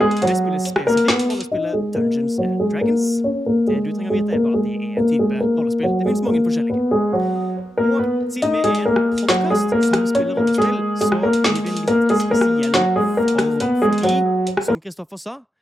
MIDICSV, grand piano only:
0, 0, Header, 1, 2, 480
1, 0, Start_track
1, 0, Key_signature, -6, "minor"
1, 0, Tempo, 431655
1, 1685, Time_signature, 4, 2, 24, 8
1, 16402, End_track
2, 0, Start_track
2, 0, Title_t, "Grand piano"
2, 0, Program_c, 0, 0
2, 6, Note_on_c, 0, 68, 93
2, 15, Note_on_c, 0, 56, 76
2, 204, Note_off_c, 0, 68, 0
2, 210, Note_off_c, 0, 56, 0
2, 245, Note_on_c, 0, 66, 81
2, 253, Note_on_c, 0, 54, 62
2, 696, Note_off_c, 0, 66, 0
2, 701, Note_off_c, 0, 54, 0
2, 965, Note_on_c, 0, 70, 90
2, 974, Note_on_c, 0, 58, 62
2, 1164, Note_off_c, 0, 70, 0
2, 1169, Note_off_c, 0, 58, 0
2, 1204, Note_on_c, 0, 71, 82
2, 1213, Note_on_c, 0, 59, 66
2, 1403, Note_off_c, 0, 71, 0
2, 1408, Note_off_c, 0, 59, 0
2, 1684, Note_on_c, 0, 75, 83
2, 1693, Note_on_c, 0, 63, 64
2, 1883, Note_off_c, 0, 75, 0
2, 1889, Note_off_c, 0, 63, 0
2, 1925, Note_on_c, 0, 68, 70
2, 1934, Note_on_c, 0, 56, 53
2, 2124, Note_off_c, 0, 68, 0
2, 2129, Note_off_c, 0, 56, 0
2, 2164, Note_on_c, 0, 70, 76
2, 2173, Note_on_c, 0, 58, 62
2, 2616, Note_off_c, 0, 70, 0
2, 2621, Note_off_c, 0, 58, 0
2, 2646, Note_on_c, 0, 66, 77
2, 2654, Note_on_c, 0, 54, 59
2, 2844, Note_off_c, 0, 66, 0
2, 2849, Note_off_c, 0, 54, 0
2, 2886, Note_on_c, 0, 68, 75
2, 2896, Note_on_c, 0, 56, 60
2, 3085, Note_off_c, 0, 68, 0
2, 3090, Note_off_c, 0, 56, 0
2, 3127, Note_on_c, 0, 70, 81
2, 3136, Note_on_c, 0, 58, 69
2, 3577, Note_off_c, 0, 70, 0
2, 3582, Note_off_c, 0, 58, 0
2, 3604, Note_on_c, 0, 73, 78
2, 3613, Note_on_c, 0, 61, 62
2, 3803, Note_off_c, 0, 73, 0
2, 3808, Note_off_c, 0, 61, 0
2, 3851, Note_on_c, 0, 70, 78
2, 3860, Note_on_c, 0, 58, 62
2, 4048, Note_off_c, 0, 70, 0
2, 4053, Note_off_c, 0, 58, 0
2, 4086, Note_on_c, 0, 68, 78
2, 4095, Note_on_c, 0, 56, 59
2, 4537, Note_off_c, 0, 68, 0
2, 4541, Note_off_c, 0, 56, 0
2, 4561, Note_on_c, 0, 68, 73
2, 4570, Note_on_c, 0, 56, 62
2, 4762, Note_off_c, 0, 68, 0
2, 4767, Note_off_c, 0, 56, 0
2, 4809, Note_on_c, 0, 70, 85
2, 4818, Note_on_c, 0, 58, 63
2, 5006, Note_off_c, 0, 70, 0
2, 5011, Note_off_c, 0, 58, 0
2, 5048, Note_on_c, 0, 68, 69
2, 5057, Note_on_c, 0, 56, 55
2, 5498, Note_off_c, 0, 68, 0
2, 5502, Note_off_c, 0, 56, 0
2, 5525, Note_on_c, 0, 70, 89
2, 5534, Note_on_c, 0, 58, 74
2, 5724, Note_off_c, 0, 70, 0
2, 5729, Note_off_c, 0, 58, 0
2, 5774, Note_on_c, 0, 68, 78
2, 5783, Note_on_c, 0, 56, 63
2, 5969, Note_off_c, 0, 68, 0
2, 5974, Note_off_c, 0, 56, 0
2, 6011, Note_on_c, 0, 70, 89
2, 6020, Note_on_c, 0, 58, 63
2, 6459, Note_off_c, 0, 70, 0
2, 6464, Note_off_c, 0, 58, 0
2, 6485, Note_on_c, 0, 66, 90
2, 6493, Note_on_c, 0, 54, 67
2, 6684, Note_off_c, 0, 66, 0
2, 6689, Note_off_c, 0, 54, 0
2, 6732, Note_on_c, 0, 68, 79
2, 6741, Note_on_c, 0, 56, 64
2, 6928, Note_off_c, 0, 68, 0
2, 6934, Note_off_c, 0, 56, 0
2, 6968, Note_on_c, 0, 70, 83
2, 6977, Note_on_c, 0, 58, 66
2, 7418, Note_off_c, 0, 70, 0
2, 7422, Note_off_c, 0, 58, 0
2, 7448, Note_on_c, 0, 71, 91
2, 7456, Note_on_c, 0, 59, 70
2, 7645, Note_off_c, 0, 71, 0
2, 7651, Note_off_c, 0, 59, 0
2, 7687, Note_on_c, 0, 68, 88
2, 7695, Note_on_c, 0, 56, 75
2, 7885, Note_off_c, 0, 68, 0
2, 7890, Note_off_c, 0, 56, 0
2, 7925, Note_on_c, 0, 66, 76
2, 7933, Note_on_c, 0, 54, 58
2, 8376, Note_off_c, 0, 66, 0
2, 8381, Note_off_c, 0, 54, 0
2, 8646, Note_on_c, 0, 70, 85
2, 8655, Note_on_c, 0, 58, 60
2, 8845, Note_off_c, 0, 70, 0
2, 8850, Note_off_c, 0, 58, 0
2, 8883, Note_on_c, 0, 71, 79
2, 8892, Note_on_c, 0, 59, 61
2, 9083, Note_off_c, 0, 71, 0
2, 9088, Note_off_c, 0, 59, 0
2, 9365, Note_on_c, 0, 75, 84
2, 9373, Note_on_c, 0, 63, 68
2, 9564, Note_off_c, 0, 75, 0
2, 9569, Note_off_c, 0, 63, 0
2, 9606, Note_on_c, 0, 68, 77
2, 9615, Note_on_c, 0, 56, 57
2, 9804, Note_off_c, 0, 68, 0
2, 9810, Note_off_c, 0, 56, 0
2, 9846, Note_on_c, 0, 70, 78
2, 9854, Note_on_c, 0, 58, 66
2, 10297, Note_off_c, 0, 70, 0
2, 10301, Note_off_c, 0, 58, 0
2, 10326, Note_on_c, 0, 66, 78
2, 10335, Note_on_c, 0, 54, 64
2, 10525, Note_off_c, 0, 66, 0
2, 10530, Note_off_c, 0, 54, 0
2, 10568, Note_on_c, 0, 68, 80
2, 10577, Note_on_c, 0, 56, 62
2, 10765, Note_off_c, 0, 68, 0
2, 10771, Note_off_c, 0, 56, 0
2, 10807, Note_on_c, 0, 70, 88
2, 10816, Note_on_c, 0, 58, 72
2, 11257, Note_off_c, 0, 70, 0
2, 11262, Note_off_c, 0, 58, 0
2, 11285, Note_on_c, 0, 73, 79
2, 11293, Note_on_c, 0, 61, 67
2, 11484, Note_off_c, 0, 73, 0
2, 11489, Note_off_c, 0, 61, 0
2, 11532, Note_on_c, 0, 70, 82
2, 11541, Note_on_c, 0, 58, 68
2, 11728, Note_off_c, 0, 70, 0
2, 11733, Note_off_c, 0, 58, 0
2, 11767, Note_on_c, 0, 68, 84
2, 11775, Note_on_c, 0, 56, 62
2, 12217, Note_off_c, 0, 68, 0
2, 12222, Note_off_c, 0, 56, 0
2, 12241, Note_on_c, 0, 68, 73
2, 12250, Note_on_c, 0, 56, 63
2, 12442, Note_off_c, 0, 68, 0
2, 12447, Note_off_c, 0, 56, 0
2, 12491, Note_on_c, 0, 70, 87
2, 12499, Note_on_c, 0, 58, 67
2, 12687, Note_off_c, 0, 70, 0
2, 12692, Note_off_c, 0, 58, 0
2, 12728, Note_on_c, 0, 68, 70
2, 12737, Note_on_c, 0, 56, 56
2, 13178, Note_off_c, 0, 68, 0
2, 13182, Note_off_c, 0, 56, 0
2, 13206, Note_on_c, 0, 70, 91
2, 13216, Note_on_c, 0, 58, 75
2, 13405, Note_off_c, 0, 70, 0
2, 13410, Note_off_c, 0, 58, 0
2, 13454, Note_on_c, 0, 68, 82
2, 13463, Note_on_c, 0, 56, 67
2, 13649, Note_off_c, 0, 68, 0
2, 13655, Note_off_c, 0, 56, 0
2, 13691, Note_on_c, 0, 70, 88
2, 13700, Note_on_c, 0, 58, 65
2, 14139, Note_off_c, 0, 70, 0
2, 14144, Note_off_c, 0, 58, 0
2, 14165, Note_on_c, 0, 66, 96
2, 14173, Note_on_c, 0, 54, 72
2, 14364, Note_off_c, 0, 66, 0
2, 14369, Note_off_c, 0, 54, 0
2, 14411, Note_on_c, 0, 68, 80
2, 14421, Note_on_c, 0, 56, 67
2, 14607, Note_off_c, 0, 68, 0
2, 14613, Note_off_c, 0, 56, 0
2, 14648, Note_on_c, 0, 70, 85
2, 14657, Note_on_c, 0, 58, 69
2, 15098, Note_off_c, 0, 70, 0
2, 15103, Note_off_c, 0, 58, 0
2, 15127, Note_on_c, 0, 71, 92
2, 15136, Note_on_c, 0, 59, 73
2, 15325, Note_off_c, 0, 71, 0
2, 15330, Note_off_c, 0, 59, 0
2, 15364, Note_on_c, 0, 68, 92
2, 15373, Note_on_c, 0, 56, 76
2, 15564, Note_off_c, 0, 68, 0
2, 15569, Note_off_c, 0, 56, 0
2, 15604, Note_on_c, 0, 66, 81
2, 15613, Note_on_c, 0, 54, 63
2, 16055, Note_off_c, 0, 66, 0
2, 16060, Note_off_c, 0, 54, 0
2, 16326, Note_on_c, 0, 70, 85
2, 16335, Note_on_c, 0, 58, 62
2, 16402, Note_off_c, 0, 58, 0
2, 16402, Note_off_c, 0, 70, 0
2, 16402, End_track
0, 0, End_of_file